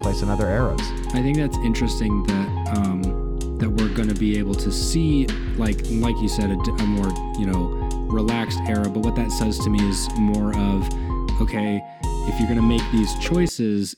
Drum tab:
CC |x-----------------------------------------------|------------------------------------------------|------------------------------------------------|------------------------------------------------|
HH |x-----------x-----------x-----x-x-x-x-----x-----|x-----------x-----------x-----------x--x--x-----|x-----------x-----------x-----x-x-x-x-----x-----|x-----------x-----------x-----------x-x-x-o-----|
CP |------------------------x-----------------------|------------------------x-----------------------|------------------------x-----------------------|------------------------x-----------------------|
SD |------------------------o-----------------------|------------------------o-----------------------|------------------------o-----------------------|------------------------o-----------------------|
BD |------------------------------------------------|------------------------------------------------|------------------------------------------------|------------------------------------------------|

CC |------------------------------------------------|------------------------------------------------|------------------------------------------------|------------------------------------------------|
HH |x-----------x-----------x-----x-x-x-x-----x-----|x-----------x-----------x-----------x--x--x-----|x-----------x-----------x-----x-x-x-x-----x-----|x-----------x-----------------------------------|
CP |------------------------x-----------------------|------------------------x-----------------------|------------------------x-----------------------|------------------------------------------------|
SD |------------------------o-----------------------|------------------------o-----------------------|------------------------o-----------------------|------------------------o-----------------------|
BD |------------------------------------------------|------------------------------------------------|------------------------------------------------|------------------------o-----------------------|

CC |x-----------------------------------------------|
HH |x-----------x-----------x-----x-x-x-x-----x-----|
CP |------------------------x-----------------------|
SD |------------------------o--------------r--------|
BD |------------------------------------------------|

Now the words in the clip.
place in other eras? I think that's interesting that um that we're going to be able to see like like you said a more you know relaxed era but what that says to me is more of okay if you're going to make these choices